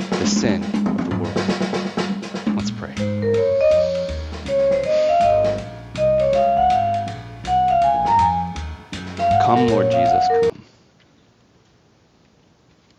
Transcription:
0.00 hi-hat pedal
0.12 snare
0.24 high tom
0.36 high tom
0.49 high tom
0.61 snare
0.74 hi-hat pedal, high tom
0.86 mid tom
0.98 mid tom
1.11 floor tom
1.23 snare
1.36 snare
1.48 snare, hi-hat pedal
1.61 snare
1.73 snare
1.85 snare
1.97 snare
2.10 high tom
2.22 snare, hi-hat pedal
2.34 snare
2.46 high tom
2.59 A#2, ride
2.82 muted upright bass stroke
2.96 G#2 C5, hi-hat pedal, ride
3.22 A#4
3.33 F#2, ride
3.38 C#5
3.57 D#5, muted upright bass stroke
3.71 F2, hi-hat pedal, ride
3.75 C#5
3.95 ride
4.08 D#2, ride
4.32 snare
4.45 C#2 C#5, hi-hat pedal, ride
4.58 snare
4.71 C5, snare
4.83 F#1 D#5, ride
5.09 F5
5.20 G#1 D#5, hi-hat pedal, ride
5.44 snare, ride
5.57 A#1, ride
5.94 C2 D#5, hi-hat pedal, ride
6.19 C#5, ride
6.32 C#2 F5, snare, ride
6.56 F#5, kick
6.69 G#1 F5, hi-hat pedal, ride
6.94 ride
7.06 A#1, ride
7.44 C2 F#5, hi-hat pedal, ride
7.68 F5, ride
7.81 C#2 G#5, ride
7.93 A#1
8.05 G#1 A#5, snare
8.18 F2 G#5, hi-hat pedal, ride
8.55 D#2, ride
8.79 muted upright bass stroke
8.92 F#2, hi-hat pedal, ride
9.06 snare
9.17 F5, snare, ride
9.30 G#2 F#5, ride
9.43 snare
9.56 A#4, snare
9.67 A#2 C#5, hi-hat pedal, ride
9.92 F5, ride
10.04 F#2 F#5, ride
10.30 A#4
10.42 F2, hi-hat pedal, ride

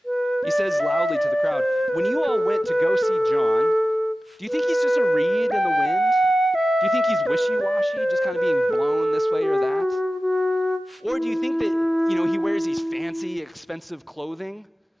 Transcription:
0.06 B4
0.44 D5
0.80 E5
1.15 D5
1.52 C5
1.89 B4
2.28 A4
2.65 B4
3.03 A4
4.47 B4
5.51 G5
5.86 F#5
6.55 E5
7.27 B4
7.61 D5
7.98 C5
8.34 B4
8.70 A4
9.43 G4
9.81 F#4
10.21 F#4
11.08 E4

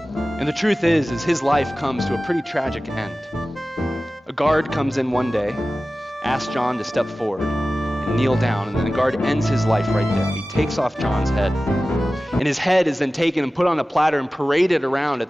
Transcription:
Already playing: C2
0.04 C2
0.09 C#2
0.15 D2 D3 F3 A3 D4 E4 F5
0.83 A1 A2 D3 F3 A3 D4 E4 D5
1.07 A#1 A#2 C3 F3 A#3 C4 F4 C5
1.51 F1 F2 C3 F3 A#3 C4 F4 G5
1.74 F1 F5
1.80 E2
1.86 F2
1.93 F#2
1.97 G1 G2 G3 A#3 D4 G4 A4 G5
2.44 F5
2.65 D2 D3 G3 A#3 D4 G4 A4 E5
2.88 A1 A2 E3 A3 D4 E4 A4 D5
3.33 E1 E2 E3 A3 D4 E4 A4 D5
3.55 C5
3.77 E2 E3 G3 A#3 E4 G4
4.44 A#1 A#2 E3 G3 A#3 E4 G4
4.49 D5
4.60 A#4
4.67 A1 A2 E3 A3 D4 G4 D5
4.92 C5
5.12 A1 A2 E3 A3 C#4 G4 C#5
5.34 C2 D5
5.41 B1
5.47 C2 D5
5.53 C#2 A3 D4 F4
5.57 D2 D3 F3 A3 D4 A4
6.25 A1 A2 F3 A3 D4 F4 A4
6.46 D2 D3 F3 A3 D4 F4 A4
6.92 A1 A2 F3 A3 D4 F4 A4 D5
7.16 D5
7.37 D2 D3 F3 D4 E4 A4 D5
8.06 A1 A2 F3 D4 E4 A4
8.29 A1 A2 E3 A3 C#4 E4 A4
8.74 E1 E2 E3 A3 C#4 E4 A4 C#5
8.92 D5
8.98 G1
9.03 F#1
9.08 G1 C#5
9.14 G#1
9.18 A1 A2 F3 D4 E4 A4
9.22 D5
9.44 E5
9.87 A1 A2 F3 D4 E4 A4 C6
10.09 G1 G2 G3 A#3 D4 G4 A4 D6
10.54 D2 D3 G3 A#3 D4 G4 A4
10.80 C5
10.95 E3 C4 E4 G4 D5
10.99 C2 C3 G3 C4 G4
11.10 A#4
11.25 C5
11.39 A4
11.54 A#4
11.66 G1 G2 E3 G3 C4 E4 G4 C5
11.83 A#4
11.88 B1 B2 E3 G#3 B3 E4 G#4
11.98 B4
12.12 C#5
12.28 B4
12.33 B1 B2 E3 G#3 B3 E4 G#4

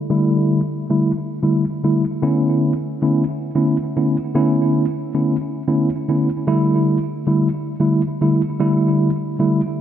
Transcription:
0.10 D3 G3 A3 E4
0.90 D3 G3 A3 E4
1.43 D3 G3 A3 E4
1.84 D3 G3 A3 E4
2.22 D3 A3 B3 C#4 E4
3.02 D3 A3 B3 C#4 E4
3.55 D3 A3 B3 C#4 E4
3.96 D3 A3 B3 C#4 E4
4.35 D3 A3 B3 C#4 E4
5.14 D3 A3 B3 C#4 E4
5.68 D3 A3 B3 C#4 E4
6.09 D3 A3 B3 C#4 E4
6.47 D3 G3 A3 E4
7.27 D3 G3 A3 E4
7.80 D3 G3 A3 E4
8.21 D3 G3 A3 E4
8.60 D3 G3 A3 E4
9.39 D3 G3 A3 E4

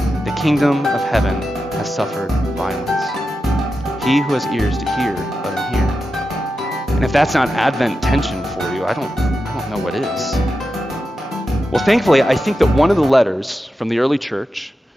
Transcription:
Already playing: F#5
0.00 A2, pandeiro, tamborim, shaker, surdo
0.14 F#3 A3 D4 A4 D5 F#5, pandeiro, shaker
0.26 D4 A4 D5 F#5, pandeiro
0.39 A4 D5 F#5, pandeiro, tamborim, shaker
0.55 E3 B3 E4 G4 B4 E5, pandeiro, shaker, surdo
0.72 pandeiro, tamborim, shaker
0.83 B3 E4 G4 B4 E5 G5, pandeiro, tamborim, shaker
0.97 E4 G4 B4 E5, pandeiro, shaker
1.14 B2 E4 G4 B4 E5, pandeiro, tamborim, shaker, surdo
1.29 B3 E4 G4 B4 E5, pandeiro, tamborim, shaker
1.42 E5, pandeiro
1.55 B3 E4 G4 B4 E5, pandeiro, tamborim, shaker
1.71 E3 B3 E4 G4 B4 E5, pandeiro, tamborim, shaker, surdo
1.87 pandeiro, shaker
1.99 B3 E4 G4 B4 E5, pandeiro, tamborim
2.12 E4 G4 B4 E5, pandeiro, shaker
2.29 B2, pandeiro, tamborim, shaker, surdo
2.43 B3 E4 G4 B4 E5, pandeiro, shaker
2.56 E4 G4 B4 E5, pandeiro, shaker
2.70 G4 B4 E5, pandeiro, tamborim, shaker
2.86 D3 A3 D4 G4 A4 D5 G5, pandeiro, shaker, surdo
3.02 pandeiro, tamborim, shaker
3.09 B5
3.14 A3 D4 G4 A4 D5 G5 A5, pandeiro, tamborim
3.27 D4 A4 D5 G5, pandeiro, shaker
3.43 D3 A3 D4 G4 A4 D5 G5, pandeiro, tamborim, shaker, surdo
3.58 A4 D5 G5, pandeiro, tamborim, shaker
3.72 pandeiro, shaker, surdo
3.84 A3 D4 G4 A4 D5 G5, pandeiro, tamborim, shaker
3.99 D3 A3 D4 G4 A4 D5 G5 B5, pandeiro, tamborim, shaker, surdo
4.17 pandeiro, shaker
4.28 D4 A4 D5 G5 A5, pandeiro, tamborim
4.41 A3 D4 G4 A4 D5 G5, pandeiro, shaker
4.59 D3 A5, pandeiro, tamborim, shaker, surdo
4.72 A3 D4 G4 A4 D5 G5, pandeiro, shaker
4.85 D4 A4 D5 G5, pandeiro
4.98 D5 G5, pandeiro, tamborim, shaker
5.15 C3 C4 D4 G4 C5 D5, pandeiro, shaker, surdo
5.32 pandeiro, tamborim, shaker
5.42 C4 D4 G4 C5 D5, pandeiro, tamborim, shaker
5.52 G5
5.56 D4 G4 C5 D5 F#5, pandeiro, shaker
5.72 G2 C4 D4 G4 C5 D5, pandeiro, tamborim, shaker, surdo
5.88 G4 C5 D5, pandeiro, tamborim, shaker
6.01 pandeiro, shaker
6.13 G4 C5 D5 G5, pandeiro, tamborim, shaker
6.29 C3 C4 D4 G4 C5 D5, pandeiro, tamborim, shaker, surdo
6.46 pandeiro, shaker
6.57 C4 D4 G4 C5 D5 B5, pandeiro, tamborim
6.71 D4 G4 C5 D5, pandeiro, shaker
6.88 G2 C4 D4 G4, pandeiro, tamborim, shaker, surdo
7.02 C4 D4 G4 C5 D5, pandeiro, shaker
7.14 D4 G4 C5 D5, pandeiro
7.28 A3 E4 F#4 G4 C5 D5, pandeiro, tamborim, shaker
7.45 D3 E4 A4 D5 F#5, pandeiro, shaker, surdo
7.61 pandeiro, tamborim, shaker
7.73 A3 E4 F#4 A4 D5 F#5, pandeiro, tamborim
7.85 E4 A4 D5 F#5, pandeiro, shaker
8.02 A2 A3 E4 F#4 A4 D5 E5 F#5, pandeiro, tamborim, shaker, surdo
8.17 A4 D5 F#5, pandeiro, tamborim, shaker
8.31 pandeiro
8.44 A3 E4 F#4 A4 D5 F#5, pandeiro, tamborim, shaker
8.60 D3 A3 E4 F#4 A4 D5 F#5, pandeiro, tamborim, shaker, surdo
8.76 pandeiro, shaker
8.87 E4 A4 D5 F#5, pandeiro, tamborim
9.01 A3 E4 F#4 A4 D5 F#5, pandeiro, shaker
9.17 A2 F#5, pandeiro, tamborim, shaker, surdo
9.32 A3 E4 F#4 A4 D5 F#5, pandeiro, shaker
9.45 E4 A4 D5 F#5, pandeiro
9.59 A4 D5 F#5, pandeiro, tamborim, shaker
9.75 G3 B3 D4 F#4 G4 B4 D5, pandeiro, shaker, surdo
9.91 pandeiro, tamborim, shaker
10.02 F#4 G4 B4 D5 E5, pandeiro, tamborim
10.16 B3 D4 F#4 G4 B4 D5, pandeiro, shaker
10.32 D3 F#4 G4 B4 D5, pandeiro, tamborim, shaker, surdo
10.47 B3 D4 F#4 G4 B4 D5, pandeiro, tamborim, shaker
10.60 C5, pandeiro
10.73 G3 A3 E4 G4 B4 D5, pandeiro, tamborim, shaker
10.89 C3 E4 A4 C5 E5, pandeiro, tamborim, shaker, surdo
11.05 pandeiro, shaker
11.17 E4 A4 C5 E5, pandeiro, tamborim
11.31 G3 A3 E4 A4 C5 E5, pandeiro, shaker
11.47 G2, pandeiro, tamborim, shaker, surdo
11.62 A4 C5 E5, pandeiro, shaker
11.75 G3 A3 E4 A4 C5 E5 F#5, pandeiro
11.88 A4 C5 E5, pandeiro, tamborim, shaker
12.05 D3 A3 C4 D4 F#4 A4 C5 E5 F#5, pandeiro, shaker, surdo
12.20 pandeiro, tamborim, shaker
12.32 D4 A4 C5 D5 F#5, pandeiro, tamborim, shaker
12.45 A3 C4 D4 F#4 A4 C5 F#5, pandeiro, shaker
12.61 A2 D4 A4 C5 F#5, pandeiro, tamborim, shaker, surdo
12.76 C5 F#5, pandeiro, tamborim, shaker
12.90 A3 C4 F#4, pandeiro
13.02 A4 C5 F#5, pandeiro, tamborim, shaker

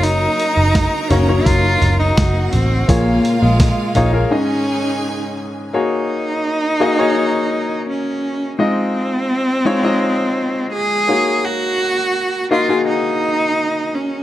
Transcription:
Already playing: F#1 C#3 F#3 A#3 D#4 A#4 C#5 A#5
0.03 D#4, open hi-hat
0.40 open hi-hat
0.57 F#1
0.75 kick, snare, open hi-hat
1.10 F#1 A#3 C#4 D#4 F#4 C#5, floor tom, open hi-hat
1.28 F#3 A#3 D#4 C#5
1.45 F#1 F4, kick, open hi-hat
1.82 F#1, floor tom, open hi-hat
1.99 D#4
2.17 F#1 F#4 F#5, kick, snare, open hi-hat
2.53 A1 C4, floor tom, open hi-hat
2.88 A#1 A#2 G#3 A#3 F4 G#4 C#5 F5, kick, open hi-hat
3.25 open hi-hat
3.42 A#1 G#3
3.60 kick, snare, open hi-hat
3.95 A#1 A#3 D#4 F4 G#4 C#5, floor tom, open hi-hat
4.13 A#3 F4 G#4 A#4
4.31 G#2 D#3 C#4 D#4 G#4 D#5 G#5
5.74 A#3 D#4 F#4 G#4 C#5
6.80 A#3 F#4 G#4 D#5
6.98 A#3 F#4 G#4 C#5
7.89 C#4
8.59 G#3 C4 D#4 F4 D#5
9.65 G#3 D#4 F4 C#5
9.83 G#3 D#4 F4 D#5
10.73 G#4
11.08 A#3 D#4 F#4 C#5
11.44 F#4
12.51 A#3 D#4 F4 F#4 D#5
12.68 A#3 D#4 F#4 G#4
12.87 D#4
13.94 C#4

